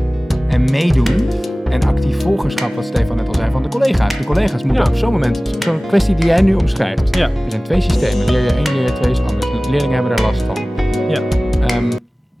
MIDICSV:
0, 0, Header, 1, 7, 480
1, 0, Start_track
1, 0, Tempo, 759494
1, 1153, Time_signature, 4, 2, 24, 8
1, 7573, End_track
2, 0, Start_track
2, 0, Title_t, "Clean electric guitar"
2, 0, Program_c, 0, 27
2, 5240, Note_on_c, 0, 75, 96
2, 5460, Note_off_c, 0, 75, 0
2, 5481, Note_on_c, 0, 73, 95
2, 5931, Note_off_c, 0, 73, 0
2, 5958, Note_on_c, 0, 71, 95
2, 6433, Note_off_c, 0, 71, 0
2, 6440, Note_on_c, 0, 71, 93
2, 6504, Note_off_c, 0, 71, 0
2, 6679, Note_on_c, 0, 68, 84
2, 6716, Note_off_c, 0, 68, 0
2, 6819, Note_on_c, 0, 66, 75
2, 7573, Note_off_c, 0, 66, 0
2, 7573, End_track
3, 0, Start_track
3, 0, Title_t, "Tine electric piano"
3, 0, Program_c, 1, 4
3, 0, Control_c, 1, 64, 127
3, 0, Note_on_c, 1, 51, 72
3, 0, Note_on_c, 1, 63, 68
3, 0, Note_on_c, 1, 66, 67
3, 0, Note_on_c, 1, 70, 69
3, 0, Note_on_c, 1, 71, 81
3, 634, Note_off_c, 1, 51, 0
3, 642, Note_off_c, 1, 63, 0
3, 650, Note_off_c, 1, 66, 0
3, 658, Note_off_c, 1, 70, 0
3, 659, Note_on_c, 1, 56, 72
3, 665, Note_off_c, 1, 71, 0
3, 665, Note_on_c, 1, 63, 64
3, 672, Note_on_c, 1, 65, 67
3, 677, Note_on_c, 1, 66, 60
3, 680, Control_c, 1, 64, 0
3, 684, Note_on_c, 1, 70, 61
3, 691, Note_on_c, 1, 72, 77
3, 792, Control_c, 1, 64, 127
3, 1125, Note_on_c, 1, 49, 69
3, 1133, Note_off_c, 1, 56, 0
3, 1141, Note_on_c, 1, 56, 67
3, 1149, Note_off_c, 1, 63, 0
3, 1152, Note_off_c, 1, 65, 0
3, 1155, Note_off_c, 1, 66, 0
3, 1155, Note_on_c, 1, 63, 64
3, 1159, Note_off_c, 1, 70, 0
3, 1161, Control_c, 1, 64, 0
3, 1162, Note_off_c, 1, 72, 0
3, 1170, Note_on_c, 1, 65, 66
3, 1187, Note_on_c, 1, 71, 81
3, 1251, Control_c, 1, 64, 127
3, 3033, Note_off_c, 1, 49, 0
3, 3042, Note_off_c, 1, 56, 0
3, 3046, Note_on_c, 1, 46, 73
3, 3049, Note_off_c, 1, 63, 0
3, 3056, Note_off_c, 1, 65, 0
3, 3061, Note_on_c, 1, 56, 66
3, 3065, Note_off_c, 1, 71, 0
3, 3076, Note_on_c, 1, 61, 63
3, 3082, Control_c, 1, 64, 0
3, 3092, Note_on_c, 1, 65, 63
3, 3108, Note_on_c, 1, 70, 82
3, 3171, Control_c, 1, 64, 127
3, 4954, Note_off_c, 1, 46, 0
3, 4962, Note_off_c, 1, 56, 0
3, 4965, Note_on_c, 1, 44, 76
3, 4969, Note_off_c, 1, 61, 0
3, 4977, Note_off_c, 1, 65, 0
3, 4982, Note_on_c, 1, 56, 67
3, 4985, Note_off_c, 1, 70, 0
3, 4998, Note_on_c, 1, 59, 65
3, 5002, Control_c, 1, 64, 0
3, 5013, Note_on_c, 1, 66, 69
3, 5028, Note_on_c, 1, 71, 86
3, 5116, Control_c, 1, 64, 127
3, 6874, Note_off_c, 1, 44, 0
3, 6882, Note_off_c, 1, 56, 0
3, 6883, Note_on_c, 1, 44, 64
3, 6890, Note_off_c, 1, 59, 0
3, 6897, Note_off_c, 1, 66, 0
3, 6898, Note_on_c, 1, 56, 57
3, 6905, Note_off_c, 1, 71, 0
3, 6913, Note_on_c, 1, 59, 59
3, 6929, Note_on_c, 1, 66, 57
3, 6946, Note_on_c, 1, 73, 69
3, 7573, Note_off_c, 1, 44, 0
3, 7573, Note_off_c, 1, 56, 0
3, 7573, Note_off_c, 1, 59, 0
3, 7573, Note_off_c, 1, 66, 0
3, 7573, Note_off_c, 1, 73, 0
3, 7573, End_track
4, 0, Start_track
4, 0, Title_t, "Nylon-string guitar"
4, 0, Program_c, 2, 24
4, 0, Note_on_c, 2, 51, 74
4, 0, Note_on_c, 2, 56, 57
4, 0, Note_on_c, 2, 59, 58
4, 0, Note_on_c, 2, 66, 63
4, 79, Note_off_c, 2, 66, 0
4, 87, Note_on_c, 2, 66, 60
4, 187, Note_off_c, 2, 51, 0
4, 189, Note_on_c, 2, 51, 77
4, 326, Note_off_c, 2, 56, 0
4, 328, Note_on_c, 2, 56, 58
4, 423, Note_off_c, 2, 59, 0
4, 430, Note_on_c, 2, 59, 61
4, 565, Note_off_c, 2, 56, 0
4, 568, Note_on_c, 2, 56, 55
4, 668, Note_on_c, 2, 44, 84
4, 726, Note_off_c, 2, 66, 0
4, 727, Note_off_c, 2, 59, 0
4, 808, Note_on_c, 2, 65, 62
4, 827, Note_off_c, 2, 51, 0
4, 908, Note_on_c, 2, 60, 60
4, 1047, Note_off_c, 2, 65, 0
4, 1050, Note_on_c, 2, 65, 61
4, 1150, Note_on_c, 2, 49, 82
4, 1206, Note_off_c, 2, 44, 0
4, 1206, Note_off_c, 2, 60, 0
4, 1287, Note_on_c, 2, 59, 53
4, 1306, Note_off_c, 2, 65, 0
4, 1388, Note_on_c, 2, 63, 59
4, 1518, Note_off_c, 2, 59, 0
4, 1526, Note_on_c, 2, 59, 57
4, 1619, Note_off_c, 2, 63, 0
4, 1626, Note_on_c, 2, 63, 59
4, 1764, Note_on_c, 2, 65, 63
4, 1860, Note_off_c, 2, 63, 0
4, 1867, Note_on_c, 2, 63, 59
4, 2004, Note_off_c, 2, 65, 0
4, 2006, Note_on_c, 2, 65, 58
4, 2097, Note_off_c, 2, 49, 0
4, 2105, Note_on_c, 2, 49, 80
4, 2238, Note_off_c, 2, 59, 0
4, 2245, Note_on_c, 2, 59, 60
4, 2340, Note_off_c, 2, 63, 0
4, 2347, Note_on_c, 2, 63, 62
4, 2478, Note_off_c, 2, 59, 0
4, 2486, Note_on_c, 2, 59, 58
4, 2581, Note_off_c, 2, 63, 0
4, 2589, Note_on_c, 2, 63, 61
4, 2726, Note_off_c, 2, 65, 0
4, 2728, Note_on_c, 2, 65, 62
4, 2780, Note_off_c, 2, 56, 0
4, 2820, Note_off_c, 2, 63, 0
4, 2828, Note_on_c, 2, 63, 62
4, 2964, Note_off_c, 2, 65, 0
4, 2967, Note_on_c, 2, 65, 62
4, 3064, Note_off_c, 2, 49, 0
4, 3067, Note_on_c, 2, 46, 77
4, 3125, Note_off_c, 2, 59, 0
4, 3126, Note_off_c, 2, 63, 0
4, 3205, Note_on_c, 2, 56, 55
4, 3307, Note_on_c, 2, 61, 62
4, 3446, Note_off_c, 2, 56, 0
4, 3448, Note_on_c, 2, 56, 56
4, 3542, Note_off_c, 2, 61, 0
4, 3549, Note_on_c, 2, 61, 60
4, 3687, Note_off_c, 2, 65, 0
4, 3690, Note_on_c, 2, 65, 66
4, 3785, Note_off_c, 2, 61, 0
4, 3793, Note_on_c, 2, 61, 56
4, 3921, Note_off_c, 2, 65, 0
4, 3928, Note_on_c, 2, 65, 61
4, 4025, Note_off_c, 2, 46, 0
4, 4033, Note_on_c, 2, 46, 81
4, 4170, Note_off_c, 2, 56, 0
4, 4172, Note_on_c, 2, 56, 57
4, 4263, Note_off_c, 2, 61, 0
4, 4270, Note_on_c, 2, 61, 62
4, 4409, Note_off_c, 2, 56, 0
4, 4411, Note_on_c, 2, 56, 52
4, 4505, Note_off_c, 2, 61, 0
4, 4512, Note_on_c, 2, 61, 61
4, 4643, Note_off_c, 2, 65, 0
4, 4651, Note_on_c, 2, 65, 64
4, 4745, Note_off_c, 2, 61, 0
4, 4752, Note_on_c, 2, 61, 60
4, 4884, Note_off_c, 2, 65, 0
4, 4892, Note_on_c, 2, 65, 62
4, 4989, Note_on_c, 2, 44, 77
4, 5048, Note_off_c, 2, 46, 0
4, 5048, Note_off_c, 2, 61, 0
4, 5048, Note_off_c, 2, 65, 0
4, 5126, Note_off_c, 2, 56, 0
4, 5128, Note_on_c, 2, 59, 55
4, 5229, Note_on_c, 2, 54, 62
4, 5359, Note_off_c, 2, 59, 0
4, 5367, Note_on_c, 2, 59, 56
4, 5466, Note_off_c, 2, 54, 0
4, 5468, Note_on_c, 2, 54, 63
4, 5609, Note_on_c, 2, 63, 61
4, 5701, Note_off_c, 2, 59, 0
4, 5709, Note_on_c, 2, 59, 58
4, 5840, Note_off_c, 2, 63, 0
4, 5848, Note_on_c, 2, 63, 59
4, 5941, Note_off_c, 2, 44, 0
4, 5948, Note_on_c, 2, 44, 82
4, 6081, Note_off_c, 2, 59, 0
4, 6089, Note_on_c, 2, 59, 61
4, 6188, Note_off_c, 2, 54, 0
4, 6191, Note_on_c, 2, 54, 62
4, 6323, Note_off_c, 2, 59, 0
4, 6330, Note_on_c, 2, 59, 57
4, 6430, Note_off_c, 2, 54, 0
4, 6432, Note_on_c, 2, 54, 70
4, 6560, Note_off_c, 2, 63, 0
4, 6568, Note_on_c, 2, 63, 66
4, 6662, Note_off_c, 2, 59, 0
4, 6670, Note_on_c, 2, 59, 61
4, 6801, Note_off_c, 2, 63, 0
4, 6808, Note_on_c, 2, 63, 65
4, 6902, Note_off_c, 2, 44, 0
4, 6909, Note_on_c, 2, 44, 82
4, 7040, Note_off_c, 2, 59, 0
4, 7048, Note_on_c, 2, 59, 53
4, 7144, Note_off_c, 2, 54, 0
4, 7147, Note_on_c, 2, 54, 60
4, 7279, Note_off_c, 2, 59, 0
4, 7287, Note_on_c, 2, 59, 58
4, 7386, Note_off_c, 2, 54, 0
4, 7389, Note_on_c, 2, 54, 69
4, 7520, Note_off_c, 2, 63, 0
4, 7528, Note_on_c, 2, 63, 69
4, 7573, Note_off_c, 2, 44, 0
4, 7573, Note_off_c, 2, 54, 0
4, 7573, Note_off_c, 2, 59, 0
4, 7573, Note_off_c, 2, 63, 0
4, 7573, End_track
5, 0, Start_track
5, 0, Title_t, "Harmonium"
5, 0, Program_c, 3, 20
5, 4991, Note_on_c, 3, 51, 77
5, 4992, Note_on_c, 3, 56, 72
5, 4992, Note_on_c, 3, 59, 71
5, 4992, Note_on_c, 3, 66, 85
5, 7573, Note_off_c, 3, 51, 0
5, 7573, Note_off_c, 3, 56, 0
5, 7573, Note_off_c, 3, 59, 0
5, 7573, Note_off_c, 3, 66, 0
5, 7573, End_track
6, 0, Start_track
6, 0, Title_t, "FM bass"
6, 0, Program_c, 4, 39
6, 0, Note_on_c, 4, 35, 82
6, 155, Note_off_c, 4, 35, 0
6, 193, Note_on_c, 4, 35, 96
6, 395, Note_off_c, 4, 35, 0
6, 572, Note_on_c, 4, 34, 87
6, 657, Note_off_c, 4, 34, 0
6, 671, Note_on_c, 4, 32, 100
6, 874, Note_off_c, 4, 32, 0
6, 1051, Note_on_c, 4, 36, 90
6, 1136, Note_off_c, 4, 36, 0
6, 1153, Note_on_c, 4, 37, 110
6, 1472, Note_off_c, 4, 37, 0
6, 1530, Note_on_c, 4, 32, 51
6, 1571, Note_off_c, 4, 32, 0
6, 1872, Note_on_c, 4, 32, 95
6, 2075, Note_off_c, 4, 32, 0
6, 2112, Note_on_c, 4, 35, 85
6, 2314, Note_off_c, 4, 35, 0
6, 2491, Note_on_c, 4, 34, 97
6, 2576, Note_off_c, 4, 34, 0
6, 2591, Note_on_c, 4, 32, 45
6, 2647, Note_off_c, 4, 32, 0
6, 2729, Note_on_c, 4, 32, 88
6, 2815, Note_off_c, 4, 32, 0
6, 2968, Note_on_c, 4, 32, 89
6, 3072, Note_on_c, 4, 34, 111
6, 3081, Note_off_c, 4, 32, 0
6, 3392, Note_off_c, 4, 34, 0
6, 3449, Note_on_c, 4, 32, 50
6, 3490, Note_off_c, 4, 32, 0
6, 3789, Note_on_c, 4, 32, 85
6, 3992, Note_off_c, 4, 32, 0
6, 4033, Note_on_c, 4, 32, 92
6, 4235, Note_off_c, 4, 32, 0
6, 4411, Note_on_c, 4, 30, 94
6, 4496, Note_off_c, 4, 30, 0
6, 4509, Note_on_c, 4, 29, 100
6, 4713, Note_off_c, 4, 29, 0
6, 4887, Note_on_c, 4, 30, 90
6, 4974, Note_off_c, 4, 30, 0
6, 4992, Note_on_c, 4, 32, 110
6, 5312, Note_off_c, 4, 32, 0
6, 5371, Note_on_c, 4, 35, 47
6, 5411, Note_off_c, 4, 35, 0
6, 5612, Note_on_c, 4, 35, 48
6, 5652, Note_off_c, 4, 35, 0
6, 5712, Note_on_c, 4, 35, 96
6, 6306, Note_off_c, 4, 35, 0
6, 6432, Note_on_c, 4, 34, 97
6, 6635, Note_off_c, 4, 34, 0
6, 6814, Note_on_c, 4, 30, 90
6, 6898, Note_off_c, 4, 30, 0
6, 7153, Note_on_c, 4, 32, 96
6, 7472, Note_off_c, 4, 32, 0
6, 7573, End_track
7, 0, Start_track
7, 0, Title_t, "Drums"
7, 192, Note_on_c, 9, 36, 81
7, 193, Note_on_c, 9, 42, 76
7, 256, Note_off_c, 9, 36, 0
7, 256, Note_off_c, 9, 42, 0
7, 331, Note_on_c, 9, 36, 79
7, 394, Note_off_c, 9, 36, 0
7, 431, Note_on_c, 9, 42, 62
7, 495, Note_off_c, 9, 42, 0
7, 511, Note_on_c, 9, 42, 56
7, 571, Note_on_c, 9, 36, 89
7, 574, Note_off_c, 9, 42, 0
7, 591, Note_on_c, 9, 42, 49
7, 634, Note_off_c, 9, 36, 0
7, 654, Note_off_c, 9, 42, 0
7, 671, Note_on_c, 9, 42, 46
7, 672, Note_on_c, 9, 26, 105
7, 735, Note_off_c, 9, 26, 0
7, 735, Note_off_c, 9, 42, 0
7, 751, Note_on_c, 9, 42, 43
7, 814, Note_off_c, 9, 42, 0
7, 831, Note_on_c, 9, 42, 35
7, 894, Note_off_c, 9, 42, 0
7, 909, Note_on_c, 9, 42, 64
7, 973, Note_off_c, 9, 42, 0
7, 1150, Note_on_c, 9, 42, 64
7, 1152, Note_on_c, 9, 36, 114
7, 1214, Note_off_c, 9, 42, 0
7, 1215, Note_off_c, 9, 36, 0
7, 1393, Note_on_c, 9, 42, 56
7, 1456, Note_off_c, 9, 42, 0
7, 1631, Note_on_c, 9, 26, 110
7, 1632, Note_on_c, 9, 42, 60
7, 1694, Note_off_c, 9, 26, 0
7, 1695, Note_off_c, 9, 42, 0
7, 1871, Note_on_c, 9, 42, 54
7, 1872, Note_on_c, 9, 36, 92
7, 1935, Note_off_c, 9, 42, 0
7, 1936, Note_off_c, 9, 36, 0
7, 2112, Note_on_c, 9, 36, 81
7, 2112, Note_on_c, 9, 42, 74
7, 2175, Note_off_c, 9, 36, 0
7, 2175, Note_off_c, 9, 42, 0
7, 2352, Note_on_c, 9, 42, 62
7, 2415, Note_off_c, 9, 42, 0
7, 2432, Note_on_c, 9, 42, 58
7, 2491, Note_on_c, 9, 36, 88
7, 2495, Note_off_c, 9, 42, 0
7, 2513, Note_on_c, 9, 42, 48
7, 2554, Note_off_c, 9, 36, 0
7, 2576, Note_off_c, 9, 42, 0
7, 2593, Note_on_c, 9, 26, 106
7, 2593, Note_on_c, 9, 42, 45
7, 2656, Note_off_c, 9, 26, 0
7, 2656, Note_off_c, 9, 42, 0
7, 2672, Note_on_c, 9, 42, 40
7, 2735, Note_off_c, 9, 42, 0
7, 2751, Note_on_c, 9, 42, 34
7, 2814, Note_off_c, 9, 42, 0
7, 2832, Note_on_c, 9, 42, 67
7, 2895, Note_off_c, 9, 42, 0
7, 3070, Note_on_c, 9, 42, 67
7, 3071, Note_on_c, 9, 36, 111
7, 3134, Note_off_c, 9, 36, 0
7, 3134, Note_off_c, 9, 42, 0
7, 3311, Note_on_c, 9, 42, 45
7, 3374, Note_off_c, 9, 42, 0
7, 3380, Note_on_c, 9, 42, 45
7, 3443, Note_off_c, 9, 42, 0
7, 3450, Note_on_c, 9, 42, 48
7, 3499, Note_off_c, 9, 42, 0
7, 3499, Note_on_c, 9, 42, 47
7, 3551, Note_on_c, 9, 26, 109
7, 3552, Note_off_c, 9, 42, 0
7, 3552, Note_on_c, 9, 42, 64
7, 3614, Note_off_c, 9, 26, 0
7, 3615, Note_off_c, 9, 42, 0
7, 3793, Note_on_c, 9, 42, 55
7, 3856, Note_off_c, 9, 42, 0
7, 3931, Note_on_c, 9, 26, 64
7, 3995, Note_off_c, 9, 26, 0
7, 4031, Note_on_c, 9, 42, 71
7, 4032, Note_on_c, 9, 36, 81
7, 4094, Note_off_c, 9, 42, 0
7, 4095, Note_off_c, 9, 36, 0
7, 4171, Note_on_c, 9, 36, 82
7, 4234, Note_off_c, 9, 36, 0
7, 4274, Note_on_c, 9, 42, 60
7, 4337, Note_off_c, 9, 42, 0
7, 4410, Note_on_c, 9, 36, 87
7, 4474, Note_off_c, 9, 36, 0
7, 4510, Note_on_c, 9, 26, 103
7, 4511, Note_on_c, 9, 42, 69
7, 4574, Note_off_c, 9, 26, 0
7, 4574, Note_off_c, 9, 42, 0
7, 4749, Note_on_c, 9, 42, 69
7, 4812, Note_off_c, 9, 42, 0
7, 4991, Note_on_c, 9, 42, 64
7, 4991, Note_on_c, 9, 49, 89
7, 4992, Note_on_c, 9, 36, 109
7, 5054, Note_off_c, 9, 42, 0
7, 5054, Note_off_c, 9, 49, 0
7, 5055, Note_off_c, 9, 36, 0
7, 5131, Note_on_c, 9, 42, 47
7, 5195, Note_off_c, 9, 42, 0
7, 5232, Note_on_c, 9, 36, 83
7, 5232, Note_on_c, 9, 42, 59
7, 5295, Note_off_c, 9, 36, 0
7, 5295, Note_off_c, 9, 42, 0
7, 5369, Note_on_c, 9, 42, 48
7, 5371, Note_on_c, 9, 36, 84
7, 5432, Note_off_c, 9, 42, 0
7, 5434, Note_off_c, 9, 36, 0
7, 5472, Note_on_c, 9, 26, 110
7, 5472, Note_on_c, 9, 42, 64
7, 5535, Note_off_c, 9, 26, 0
7, 5535, Note_off_c, 9, 42, 0
7, 5613, Note_on_c, 9, 42, 55
7, 5677, Note_off_c, 9, 42, 0
7, 5711, Note_on_c, 9, 42, 47
7, 5713, Note_on_c, 9, 36, 94
7, 5775, Note_off_c, 9, 42, 0
7, 5776, Note_off_c, 9, 36, 0
7, 5792, Note_on_c, 9, 42, 47
7, 5855, Note_off_c, 9, 42, 0
7, 5871, Note_on_c, 9, 42, 48
7, 5934, Note_off_c, 9, 42, 0
7, 5953, Note_on_c, 9, 42, 77
7, 6016, Note_off_c, 9, 42, 0
7, 6092, Note_on_c, 9, 42, 49
7, 6155, Note_off_c, 9, 42, 0
7, 6194, Note_on_c, 9, 42, 68
7, 6257, Note_off_c, 9, 42, 0
7, 6432, Note_on_c, 9, 26, 109
7, 6433, Note_on_c, 9, 42, 69
7, 6495, Note_off_c, 9, 26, 0
7, 6496, Note_off_c, 9, 42, 0
7, 6572, Note_on_c, 9, 42, 51
7, 6635, Note_off_c, 9, 42, 0
7, 6674, Note_on_c, 9, 42, 63
7, 6737, Note_off_c, 9, 42, 0
7, 6911, Note_on_c, 9, 42, 63
7, 6975, Note_off_c, 9, 42, 0
7, 7052, Note_on_c, 9, 42, 49
7, 7115, Note_off_c, 9, 42, 0
7, 7152, Note_on_c, 9, 36, 82
7, 7153, Note_on_c, 9, 42, 62
7, 7215, Note_off_c, 9, 36, 0
7, 7216, Note_off_c, 9, 42, 0
7, 7288, Note_on_c, 9, 42, 50
7, 7291, Note_on_c, 9, 36, 84
7, 7351, Note_off_c, 9, 42, 0
7, 7354, Note_off_c, 9, 36, 0
7, 7391, Note_on_c, 9, 26, 116
7, 7391, Note_on_c, 9, 42, 64
7, 7454, Note_off_c, 9, 26, 0
7, 7455, Note_off_c, 9, 42, 0
7, 7533, Note_on_c, 9, 42, 59
7, 7573, Note_off_c, 9, 42, 0
7, 7573, End_track
0, 0, End_of_file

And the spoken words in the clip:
en meedoen en actief volgerschap, wat Stefan net al zei, van de collega's. De collega's moeten Ja. op zo'n moment, zo- zo'n kwestie die jij nu omschrijft, Ja, er zijn twee systemen. Leer je één, leer je twee is anders. Leerlingen hebben daar last van. ja, Ehm,